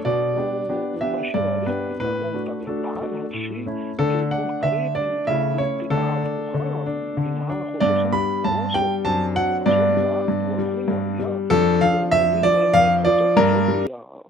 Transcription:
0.05 0.36 B2 medium
0.05 0.98 D5 medium
0.37 0.60 B3 soft
0.37 0.61 D4 soft
0.37 0.61 G4 soft
0.69 0.93 B3 soft
0.69 0.93 D4 soft
0.69 0.93 G4 medium
1.01 1.25 B3 soft
1.01 1.26 D4 soft
1.01 1.26 G4 medium
1.01 1.34 E5 medium
1.34 1.67 G2 medium
1.34 1.64 D5 medium
1.66 1.91 B3 soft
1.66 1.92 D4 soft
1.66 1.92 G4 soft
1.66 1.97 B4 medium
2.00 2.33 A2 medium
2.00 2.41 B4 medium
2.34 2.58 A3 soft
2.34 2.59 D4 soft
2.34 2.59 F#4 soft
2.67 2.92 A3 soft
2.67 2.92 D4 soft
2.67 2.92 F#4 soft
2.67 3.62 A4 medium
3.01 3.25 A3 soft
3.01 3.25 D4 soft
3.01 3.25 F#4 soft
3.33 3.66 A2 medium
3.66 3.90 A3 soft
3.66 3.90 C#4 soft
3.66 3.91 E4 soft
3.99 4.30 D3 medium
3.99 5.23 A3 medium
3.99 4.30 D4 soft
3.99 4.18 A4 medium
4.31 4.63 D4 soft
4.31 4.64 F#5 medium
4.63 4.95 D3 medium
4.63 4.92 E5 medium
4.95 5.27 D4 medium
4.95 5.24 D5 medium
5.27 5.59 C#3 medium
5.27 5.87 A3 soft
5.27 5.88 E4 soft
5.27 5.59 E5 medium
5.58 5.90 C#4 medium
5.58 5.78 C#5 medium
5.90 6.22 D3 medium
5.90 7.76 A3 soft
5.90 6.21 D4 medium
5.90 7.49 A4 medium
6.23 6.54 D4 medium
6.54 6.85 D3 medium
6.86 7.17 D4 medium
7.17 7.48 D3 medium
7.50 7.79 D4 medium
7.80 8.11 G2 medium
7.80 9.01 B3 medium
7.80 9.01 D4 medium
7.80 7.99 D5 loud
8.13 8.43 G3 medium
8.13 8.43 B5 medium
8.44 8.74 G2 medium
8.44 8.75 A5 medium
8.74 9.05 G3 medium
8.74 8.93 G5 loud
9.05 9.35 F#2 medium
9.05 9.63 C4 soft
9.05 9.63 D4 medium
9.05 9.23 A5 loud
9.36 9.66 F#3 medium
9.36 9.55 F#5 loud
9.66 9.96 G2 medium
9.66 11.48 B3 medium
9.66 11.48 D4 medium
9.66 11.16 D5 medium
9.97 10.27 G3 medium
10.28 10.58 G2 medium
10.59 10.89 G3 medium
10.88 11.19 G2 medium
11.20 11.50 G3 medium
11.50 11.81 F2 medium
11.50 13.33 D4 medium
11.50 11.82 A4 loud
11.81 12.12 F3 medium
11.81 12.00 F5 loud
12.11 12.43 F2 medium
12.11 12.44 E5 loud
12.43 12.74 F3 medium
12.43 12.75 D5 loud
12.74 13.05 F2 medium
12.74 12.93 F5 loud
13.05 13.36 F3 medium
13.05 13.37 D5 loud
13.37 13.68 G2 loud
13.37 13.87 D4 medium
13.37 13.87 A#4 loud
13.68 13.87 G3 medium

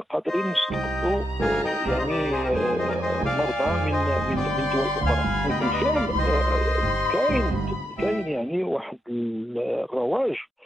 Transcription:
0.28 0.69 C5 medium
0.28 0.69 D#5 medium
0.68 1.36 C2 medium
0.68 1.36 C3 medium
0.68 1.35 D#3 medium
0.68 1.35 G3 medium
0.68 1.36 C4 medium
0.68 2.50 A#5 medium
0.72 1.37 G4 medium
0.72 1.14 D#5 medium
0.72 1.14 G5 medium
1.39 1.58 G1 medium
1.39 1.59 G2 medium
1.39 1.58 D#3 medium
1.39 1.58 G3 medium
1.39 1.59 C4 soft
1.39 1.59 G4 medium
1.39 1.62 F5 medium
1.39 1.61 G#5 medium
1.65 1.85 D#5 medium
1.65 1.87 G5 medium
1.83 2.50 C2 medium
1.83 2.50 C3 medium
1.83 2.49 D#3 medium
1.83 2.50 G3 medium
1.83 2.51 C4 medium
1.83 2.51 G4 medium
1.87 1.97 D5 medium
1.87 1.98 F5 medium
1.98 2.03 C5 medium
1.98 2.03 D#5 medium
2.10 2.30 G4 medium
2.10 2.32 D5 medium
2.32 2.42 G#4 medium
2.32 2.43 C5 medium
2.44 2.48 G4 soft
2.44 2.49 A#4 medium
2.51 3.18 F2 medium
2.51 3.18 F3 medium
2.51 3.17 G#3 medium
2.51 3.18 C4 medium
2.51 3.19 G#4 medium
2.51 2.75 G#4 medium
2.51 4.35 G#5 medium
2.55 2.75 C5 medium
2.78 2.88 C5 medium
2.78 2.89 D#5 medium
2.89 2.94 A#4 medium
2.89 2.94 D5 medium
3.02 3.22 C5 medium
3.02 3.22 D#5 medium
3.21 3.40 C2 medium
3.21 3.40 C3 medium
3.21 3.40 F3 medium
3.21 3.40 G#3 medium
3.21 3.41 C4 medium
3.21 3.40 G#4 medium
3.25 3.87 D5 medium
3.25 3.88 F5 medium
3.64 4.21 F2 medium
3.64 4.16 F2 medium
3.64 4.31 F3 medium
3.64 4.30 G#3 medium
3.64 4.31 C4 medium
3.68 4.32 G#4 medium
3.92 4.33 C5 medium
3.92 4.34 D#5 medium
4.17 4.22 E1 soft
4.17 4.24 E2 soft
4.23 4.27 F1 medium
4.23 4.29 F2 medium
4.28 4.34 F#1 medium
4.28 4.34 F#2 medium
4.28 4.98 D3 medium
4.33 4.99 G1 medium
4.33 4.99 G2 medium
4.33 4.98 G3 medium
4.33 4.99 C4 medium
4.33 5.00 F4 medium
4.33 5.00 D5 medium
4.33 5.25 C6 medium
4.37 5.00 G5 medium
5.00 5.21 D2 medium
5.00 5.21 D3 medium
5.00 5.20 G3 medium
5.00 5.21 C4 medium
5.00 5.21 F4 medium
5.06 5.46 F5 medium
5.06 5.47 G#5 medium
5.24 5.44 G1 medium
5.24 5.44 G2 medium
5.24 5.44 D3 medium
5.24 5.44 G3 medium
5.24 5.44 B3 medium
5.24 5.44 F4 medium
5.24 6.12 B5 loud
5.47 6.12 D2 medium
5.47 5.98 D2 medium
5.47 6.12 D3 medium
5.47 6.11 G3 medium
5.47 6.12 B3 medium
5.47 6.13 F4 medium
5.47 5.59 D#5 medium
5.47 5.60 G5 medium
5.60 5.70 D5 medium
5.60 5.72 F5 medium
5.73 5.82 B4 medium
5.73 5.83 D#5 medium
5.84 5.89 B4 soft
5.84 5.89 D5 medium
5.95 6.04 A1 soft
5.95 6.05 D5 medium
5.95 6.05 F5 medium
6.04 6.09 A#1 soft
6.04 6.10 A#1 soft
6.09 6.15 B1 medium
6.09 6.14 B1 medium
6.09 6.79 D#3 medium
6.15 6.80 C2 medium
6.15 6.80 C3 medium
6.15 6.80 G3 medium
6.15 6.80 C4 medium
6.15 6.81 G4 medium
6.15 7.49 C5 medium
6.15 7.49 D#5 medium
6.15 6.59 C6 medium
6.60 7.48 C6 medium
6.83 7.02 G1 medium
6.83 7.02 G2 medium
6.83 7.02 D#3 medium
6.83 7.02 G3 soft
6.83 7.02 C4 medium
6.83 7.03 G4 medium
7.29 7.48 C2 medium
7.29 7.48 C3 medium
7.29 7.48 D#3 medium
7.29 7.48 G3 medium
7.29 7.48 C4 medium
7.29 7.49 G4 medium
7.51 7.71 G1 medium
7.51 7.70 G2 medium
7.51 7.71 D3 medium
7.51 7.71 G3 soft
7.51 7.71 B3 soft
7.51 7.71 F4 medium
7.51 7.98 B5 medium
7.97 8.17 C2 soft
7.97 8.17 G3 soft
7.97 8.17 C4 soft
7.97 8.17 E4 medium
7.97 8.19 E5 medium
7.97 8.19 G5 medium

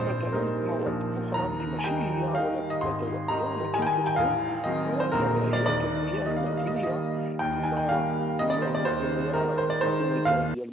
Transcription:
0.00 0.32 A#1 medium
0.00 0.32 C5 medium
0.32 0.82 G3 soft
0.32 0.82 A#3 soft
0.32 0.82 D#4 soft
0.32 0.85 A#4 medium
0.86 1.34 A#1 medium
0.86 1.32 F3 soft
0.86 1.32 A#3 soft
0.86 1.32 D4 soft
1.34 1.85 D#2 medium
1.34 1.78 A#5 medium
1.78 1.86 G#5 medium
1.84 2.32 D#3 soft
1.84 2.32 G3 soft
1.84 2.33 D#4 soft
1.84 2.36 G5 medium
2.35 2.78 D#3 soft
2.35 2.79 G3 soft
2.35 2.79 D#4 soft
2.35 2.71 F5 medium
2.70 2.82 D#5 medium
2.81 3.28 G#1 medium
2.81 3.29 C6 medium
3.28 3.72 D#3 soft
3.28 3.72 G3 soft
3.28 3.73 D#4 soft
3.28 3.75 A#5 medium
3.74 4.15 D#3 soft
3.74 4.16 G3 soft
3.74 4.16 D#4 medium
3.74 3.81 G#5 loud
3.82 3.89 G5 medium
3.87 4.08 G#5 loud
4.07 4.19 G5 medium
4.16 4.64 A1 medium
4.16 4.64 F5 loud
4.64 5.11 D#3 soft
4.64 5.11 F#3 soft
4.64 5.11 C4 medium
4.64 5.01 D#5 medium
5.00 5.14 C5 medium
5.12 5.66 A#1 medium
5.12 5.64 D3 soft
5.12 5.64 G#3 soft
5.12 5.64 A#3 soft
5.12 5.53 A#4 loud
5.53 5.64 D5 medium
5.66 6.25 D#2 medium
5.66 6.26 D5 loud
6.26 6.82 D#3 soft
6.26 6.82 G3 soft
6.26 6.83 A#3 soft
6.26 6.37 D#5 medium
6.37 6.47 F5 medium
6.46 6.57 D#5 medium
6.57 6.67 F5 medium
6.67 6.77 D#5 medium
6.76 6.86 F5 medium
6.83 7.37 D#3 soft
6.83 7.38 G3 soft
6.83 7.38 A#3 soft
6.83 7.14 D#5 medium
7.39 7.90 D#2 medium
7.39 7.65 G5 loud
7.64 7.77 G#5 medium
7.77 7.91 G5 medium
7.89 8.37 D#3 soft
7.89 8.37 G3 soft
7.89 8.37 A#3 soft
7.89 8.40 F5 medium
8.39 8.83 D#3 soft
8.39 8.83 G3 soft
8.39 8.83 A#3 medium
8.39 8.52 D#5 medium
8.50 8.63 D5 medium
8.62 8.75 C5 medium
8.75 8.87 D5 medium
8.85 9.34 D#2 medium
8.85 9.34 C5 loud
9.34 9.80 D#3 soft
9.34 9.80 G#3 soft
9.34 9.80 D#4 soft
9.34 9.59 A#4 medium
9.58 9.71 C5 medium
9.70 9.83 D5 medium
9.81 10.24 D#3 medium
9.81 10.24 G#3 medium
9.81 10.24 D#4 medium
9.81 10.27 C5 loud
10.26 10.55 D#2 medium
10.26 10.55 F5 loud

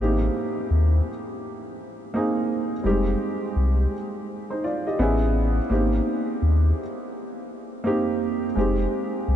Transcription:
0.00 0.30 G#1 loud
0.00 1.08 A#3 medium
0.00 1.09 C4 medium
0.00 1.09 D#4 medium
0.00 1.10 G4 medium
0.71 1.01 D#2 medium
2.14 2.72 A#3 medium
2.14 2.73 C4 medium
2.14 2.73 D#4 medium
2.14 2.74 G#4 medium
2.84 3.15 F1 loud
2.84 2.92 G3 medium
2.84 3.94 C4 medium
2.84 3.92 D#4 medium
2.84 3.93 G4 medium
2.90 3.97 G#3 medium
3.56 3.87 C2 medium
4.50 4.63 D#4 soft
4.50 4.62 C5 medium
4.64 4.85 F4 medium
4.64 4.85 D5 medium
4.87 5.20 G4 medium
4.87 5.20 D#5 medium
4.99 5.60 A1 medium
4.99 5.58 B3 medium
4.99 5.58 C#4 medium
4.99 5.59 E4 medium
4.99 5.59 G#4 medium
5.70 6.01 G#1 loud
5.70 6.79 A#3 medium
5.70 6.80 C4 medium
5.70 6.80 D#4 medium
5.70 6.81 G4 medium
6.42 6.73 D#2 medium
7.84 8.43 A#3 medium
7.84 8.44 C4 medium
7.84 8.44 D#4 medium
7.84 8.45 G4 medium
8.55 8.87 F1 loud
8.55 9.36 G#3 medium
8.55 9.36 C4 medium
8.55 9.36 D#4 medium
8.55 9.36 G4 medium
9.28 9.36 C2 loud

